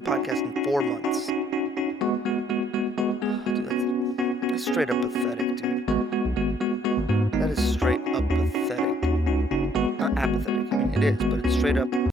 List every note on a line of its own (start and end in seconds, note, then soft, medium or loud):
0.07 0.19 C#4 loud
0.07 0.20 D#4 loud
0.07 0.20 F#4 loud
0.31 0.44 C#4 medium
0.31 0.44 D#4 medium
0.31 0.44 F#4 medium
0.56 0.68 C#4 medium
0.56 0.68 D#4 medium
0.56 0.68 F#4 medium
0.80 0.92 C#4 medium
0.80 0.92 D#4 medium
0.80 0.92 F#4 medium
1.04 1.16 C#4 loud
1.04 1.16 D#4 medium
1.04 1.16 F#4 loud
1.28 1.40 C#4 medium
1.28 1.41 D#4 medium
1.28 1.41 F#4 medium
1.52 1.65 C#4 medium
1.52 1.65 D#4 medium
1.52 1.65 F#4 medium
1.77 1.89 C#4 medium
1.77 1.89 D#4 medium
1.77 1.89 F#4 medium
2.01 2.13 G#3 loud
2.01 2.13 B3 loud
2.01 2.13 F#4 loud
2.25 2.37 G#3 medium
2.25 2.37 B3 medium
2.25 2.38 F#4 medium
2.49 2.62 G#3 medium
2.49 2.62 B3 medium
2.49 2.62 F#4 medium
2.74 2.86 G#3 medium
2.74 2.86 B3 medium
2.74 2.86 F#4 medium
2.98 3.10 G#3 loud
2.98 3.10 B3 loud
2.98 3.10 F#4 loud
3.22 3.34 G#3 medium
3.22 3.34 B3 medium
3.22 3.34 G#4 medium
3.46 3.58 G#3 medium
3.46 3.58 B3 medium
3.46 3.58 F#4 medium
3.70 4.10 B3 medium
3.70 4.10 C#4 medium
3.70 4.10 F#4 medium
4.18 4.31 B3 medium
4.18 4.31 C#4 medium
4.18 4.31 F#4 medium
4.42 4.55 B3 medium
4.42 4.55 C#4 medium
4.42 4.55 F#4 medium
4.67 4.79 B3 medium
4.67 4.79 C#4 medium
4.67 4.79 G#4 medium
4.91 5.03 B3 loud
4.91 5.03 C#4 medium
4.91 5.03 F#4 loud
5.15 5.27 B3 medium
5.15 5.28 C#4 medium
5.15 5.28 F#4 medium
5.39 5.52 B3 medium
5.39 5.52 C#4 medium
5.39 5.52 F#4 medium
5.64 5.76 B3 medium
5.64 5.76 C#4 medium
5.64 5.76 F#4 medium
5.88 5.98 G#1 loud
5.88 6.00 G#3 loud
5.88 6.00 B3 loud
5.88 6.00 F#4 loud
6.12 6.24 G#3 medium
6.12 6.24 B3 medium
6.12 6.25 F#4 medium
6.25 6.34 B1 medium
6.36 6.55 G#1 loud
6.36 6.48 G#3 medium
6.36 6.49 B3 medium
6.36 6.49 F#4 medium
6.60 6.73 G#3 medium
6.60 6.73 B3 medium
6.60 6.73 F#4 medium
6.85 6.97 G#3 loud
6.85 6.97 B3 medium
6.85 6.97 F#4 loud
6.97 7.06 G#1 loud
7.09 7.28 G#2 medium
7.09 7.21 G#3 medium
7.09 7.21 B3 medium
7.09 7.21 F#4 medium
7.33 7.52 G#1 medium
7.33 7.45 G#3 medium
7.33 7.45 B3 medium
7.33 7.45 D#4 loud
7.57 7.76 C#2 medium
7.57 7.70 G#3 medium
7.57 7.70 B3 medium
7.57 7.70 F#4 medium
7.82 7.92 D#2 loud
7.82 7.94 C#4 loud
7.82 7.94 D#4 loud
7.82 7.94 F#4 loud
8.06 8.18 C#4 medium
8.06 8.18 D#4 medium
8.06 8.18 F#4 medium
8.19 8.27 C#2 medium
8.30 8.49 D#2 loud
8.30 8.42 C#4 medium
8.30 8.42 D#4 medium
8.30 8.42 F#4 medium
8.54 8.66 C#4 medium
8.54 8.67 D#4 medium
8.54 8.67 F#4 medium
8.78 8.90 C#4 loud
8.78 8.91 D#4 medium
8.78 8.91 F#4 loud
9.02 9.28 D#2 medium
9.02 9.15 C#4 medium
9.02 9.15 D#4 medium
9.02 9.15 F#4 medium
9.27 9.45 C#2 medium
9.27 9.39 C#4 medium
9.27 9.39 D#4 medium
9.27 9.39 F#4 medium
9.51 9.70 F#1 medium
9.51 9.63 C#4 medium
9.51 9.63 D#4 medium
9.51 9.63 F#4 medium
9.75 9.85 G#1 loud
9.75 9.87 G#3 loud
9.75 9.87 B3 loud
9.75 9.87 F#4 loud
9.99 10.11 G#3 medium
9.99 10.11 B3 medium
9.99 10.12 C#4 medium
10.12 10.21 B1 medium
10.23 10.42 G#1 loud
10.23 10.35 G#3 medium
10.23 10.36 B3 medium
10.23 10.36 F#4 medium
10.48 10.60 G#3 medium
10.48 10.60 B3 medium
10.48 10.60 F#4 loud
10.72 10.84 G#3 loud
10.72 10.84 B3 loud
10.72 10.84 C#4 loud
10.84 10.93 G#1 medium
10.96 11.15 G#2 medium
10.96 11.08 G#3 medium
10.96 11.08 B3 medium
10.96 11.08 F#4 medium
11.20 11.39 G#1 medium
11.20 11.32 G#3 medium
11.20 11.32 B3 medium
11.20 11.33 F#4 loud
11.44 11.63 C#2 loud
11.44 11.84 B3 medium
11.44 11.84 C#4 medium
11.44 11.84 F#4 medium
11.69 11.79 C#2 loud
11.92 12.05 B3 medium
11.92 12.05 C#4 medium
11.92 12.05 F#4 medium
12.06 12.10 D#2 medium